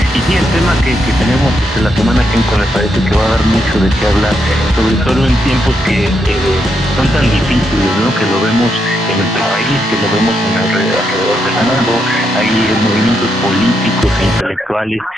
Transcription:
0.01 B0 B1 F#2 B2, kick, open hi-hat
0.22 B0, open hi-hat
0.41 B0, snare, open hi-hat
0.61 A1, snare, open hi-hat
0.72 snare
0.80 E1, kick, open hi-hat
1.00 B1, kick, open hi-hat
1.19 B0, snare
1.39 F#1, floor tom
1.58 B0 B1 F#2 B2, kick, crash
1.77 B0 B1 F#2, crash
1.96 B0 B1 F#2, snare, crash
2.16 A1 A2 E3 A3, kick, crash
2.37 crash
2.55 E1 E2 B2 E3, kick, crash
2.74 B0 B1 F#2, snare, crash
2.94 B0 B1 F#2, crash
3.12 B0 B1 F#2 B2, kick, crash
3.33 D1 D2 A2 D3, kick, crash
3.52 B0 B1 F#2 B2, snare, crash
3.72 B0 B1 F#2, crash
3.91 B1 B2 F#3 B3, kick, crash
4.11 B0 B1 F#2 B2, kick, crash
4.30 D1 D2 A2 D3, snare, crash
4.51 crash
4.69 B0 B1 F#2 B2, kick, crash
4.89 B0 B1 F#2, crash
5.09 B0 B1 F#2, snare, crash
5.28 A1 A2 E3 A3, kick, crash
5.48 crash
5.67 E1 E2 B2 E3, kick, crash
5.87 B0 B1 F#2, snare, crash
6.06 B0 B1 F#2, crash
6.25 E1 E2 B2 E3, kick, crash
6.46 crash
6.64 F#1 F#2 C#3 F#3, snare, crash
6.84 crash
7.03 A1 A2 E3 A3, snare
7.22 snare
7.42 F1 F2 C3 F3, snare
7.62 snare
7.81 A2 E3 A3
9.36 A2 E3 A3
10.92 B1 F#2 B2
12.47 B1 F#2 B2
14.02 A1 A2 E3 A3, kick, crash
14.22 A1, open hi-hat

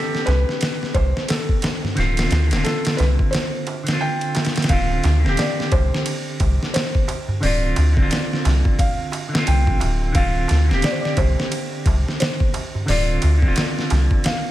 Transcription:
Already playing: D3 C4 G4 A4
0.13 snare, darbuka tek
0.26 C2 B4, snare, ride, darbuka tek
0.47 snare, darbuka tek
0.61 snare, ride, darbuka tek
0.82 snare, darbuka tek
0.94 C2 C5, kick, ride, darbuka tek
1.16 snare, darbuka tek
1.28 A4, snare, ride, darbuka tek
1.49 kick, darbuka tek
1.62 snare, ride, darbuka tek
1.83 snare, darbuka tek, darbuka dum
1.95 D1 D3 C4, snare, ride, darbuka tek
2.00 F4
2.17 snare, ride, darbuka tek
2.31 D2, snare, ride, darbuka tek
2.47 D3, ride, darbuka tek
2.52 D1 C4, snare
2.57 F4
2.64 A4, snare, ride, darbuka tek
2.85 snare, ride
2.97 C2 B4, snare, ride, darbuka tek
3.19 kick, darbuka tek
3.31 C5, snare, ride, darbuka tek
3.53 darbuka tek
3.67 ride, darbuka tek
3.83 D3, ride
3.88 C4, snare, darbuka tek
3.93 F4
4.01 G5, darbuka tek
4.21 ride, darbuka tek
4.35 snare, ride, darbuka tek
4.45 snare, ride
4.56 snare, ride, darbuka tek
4.62 snare, ride
4.68 D1 D3 C4 F5, kick, ride, darbuka tek
4.73 F4
4.91 darbuka tek
5.04 D2, snare, ride, darbuka tek
5.20 D3
5.24 D1 C4, snare, darbuka tek
5.29 G4
5.37 D5, snare, ride, darbuka tek
5.58 snare, darbuka tek
5.72 C2 C5, kick, ride, darbuka tek
5.93 snare, darbuka tek
6.06 ride, darbuka tek
6.27 darbuka tek
6.40 C2, kick, ride, darbuka tek
6.60 snare, darbuka tek
6.74 C5, snare, ride, darbuka tek
6.95 kick, darbuka tek
7.08 ride, darbuka tek
7.28 darbuka tek, darbuka dum
7.40 D1 D3 C4 D5, open hi-hat, darbuka tek
7.45 F4
7.63 darbuka tek
7.76 D2, ride, darbuka tek
7.93 D3
7.97 D1 C4, kick, darbuka tek
8.02 F4
8.10 snare, ride, darbuka tek
8.30 snare, darbuka tek
8.45 C2, snare, ride, darbuka tek
8.64 kick, darbuka tek
8.79 F5, kick, ride, darbuka tek
8.99 darbuka tek
9.12 ride, darbuka tek
9.29 D3
9.33 C4, snare, darbuka tek
9.38 F4
9.47 C2 G5, ride, darbuka tek
9.67 A1, kick, darbuka tek
9.80 D1, ride, darbuka tek
10.01 darbuka tek
10.12 D1 D3 C4 F5, kick, ride, darbuka tek
10.18 F4
10.35 darbuka tek
10.48 D2, snare, ride, darbuka tek
10.65 D3
10.69 D1 C4, snare, darbuka tek
10.74 G4
10.82 D5, snare, ride, darbuka tek
10.91 C5
11.01 D5, darbuka tek
11.05 snare
11.17 C2 C5, kick, ride, darbuka tek
11.37 snare, darbuka tek
11.51 ride, darbuka tek
11.72 darbuka tek
11.86 C2, kick, ride, darbuka tek
12.07 snare, darbuka tek
12.20 C5, snare, ride, darbuka tek
12.40 kick, darbuka tek
12.54 ride, darbuka tek
12.75 darbuka tek, darbuka dum
12.86 D1 D3 C4 D5, open hi-hat, darbuka tek
12.90 F4
13.09 darbuka tek
13.22 D2, ride, darbuka tek
13.38 D3, kick
13.43 D1 C4, darbuka tek
13.48 F4
13.56 snare, ride, darbuka tek
13.77 snare, darbuka tek
13.90 C2, snare, ride, darbuka tek
14.11 kick, darbuka tek
14.24 F5, snare, ride, darbuka tek
14.45 darbuka tek

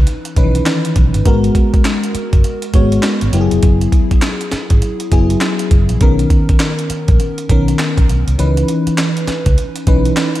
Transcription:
Already playing: E3 C#4 D#4 B4
0.07 closed hi-hat
0.25 closed hi-hat
0.36 B1 D#3 C#4 D#4 B4, kick, closed hi-hat
0.43 E3
0.55 closed hi-hat
0.66 snare, clap, closed hi-hat
0.85 closed hi-hat
0.96 B1, kick, closed hi-hat
1.14 G1, closed hi-hat
1.26 G#1 G#3 B3 F#4 A#4, kick, closed hi-hat
1.44 closed hi-hat
1.55 kick, closed hi-hat
1.74 muted fingered electric bass stroke, kick, closed hi-hat
1.85 snare, clap, closed hi-hat
2.04 closed hi-hat
2.15 muted fingered electric bass stroke, closed hi-hat
2.33 F#1, kick, closed hi-hat
2.44 closed hi-hat
2.62 closed hi-hat
2.74 G#1 G#3 B3 F#4 C#5, kick, closed hi-hat
2.92 closed hi-hat
3.03 snare, clap, closed hi-hat
3.21 G#1, closed hi-hat
3.33 F#1 F#3 B3 E4 G4, closed hi-hat
3.41 G#4
3.51 F1, closed hi-hat
3.63 F#1, kick, closed hi-hat
3.81 closed hi-hat
3.92 kick, closed hi-hat
4.11 muted fingered electric bass stroke, kick, closed hi-hat
4.22 snare, clap, closed hi-hat
4.41 closed hi-hat
4.52 muted fingered electric bass stroke, snare, closed hi-hat
4.70 G#1, kick, closed hi-hat
4.82 closed hi-hat
5.00 closed hi-hat
5.11 F#1 F#3 B3 E4 G#4, kick, closed hi-hat
5.30 closed hi-hat
5.41 snare, clap, closed hi-hat
5.59 closed hi-hat
5.71 F#1, kick, closed hi-hat
5.89 A#1, closed hi-hat
6.01 B1 D#3 B3 C#4 A#4, kick, closed hi-hat
6.19 closed hi-hat
6.30 kick, closed hi-hat
6.49 muted fingered electric bass stroke, kick, closed hi-hat
6.60 snare, clap, closed hi-hat
6.79 closed hi-hat
6.90 muted fingered electric bass stroke, closed hi-hat
7.08 A#1, kick, closed hi-hat
7.20 closed hi-hat
7.38 closed hi-hat
7.49 B1 D#3 B3 C#4 A#4, kick, closed hi-hat
7.68 closed hi-hat
7.79 snare, clap, closed hi-hat
7.98 B1, kick, closed hi-hat
8.09 B1, closed hi-hat
8.27 C2, closed hi-hat
8.38 C#2 E3 C#4 D#4 B4, closed hi-hat
8.57 closed hi-hat
8.68 closed hi-hat
8.87 muted fingered electric bass stroke, closed hi-hat
8.98 snare, clap, closed hi-hat
9.17 closed hi-hat
9.28 muted fingered electric bass stroke, snare, closed hi-hat
9.46 C#2, kick, closed hi-hat
9.58 closed hi-hat
9.76 closed hi-hat
9.87 B1 E3 C#4 D#4 B4, kick, closed hi-hat
10.05 closed hi-hat
10.17 snare, clap, closed hi-hat
10.35 closed hi-hat

